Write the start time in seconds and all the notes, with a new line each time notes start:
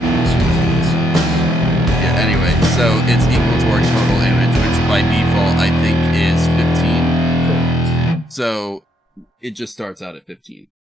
Already playing: B1 E2 B2 E3
0.26 kick
0.40 C2 E2 B2 E3, kick, open hi-hat
1.14 D2, snare, open hi-hat
1.61 C2
1.87 E1 E2 B2 E3, kick, open hi-hat
2.34 kick
2.48 kick, snare
2.61 E1, snare, open hi-hat
3.07 B1
3.21 kick
3.35 D2 E2 B2, kick, high tom
3.40 E3
3.82 snare
3.95 snare
4.09 B1, kick
4.55 E1 E2 B2, kick, crash
4.60 E3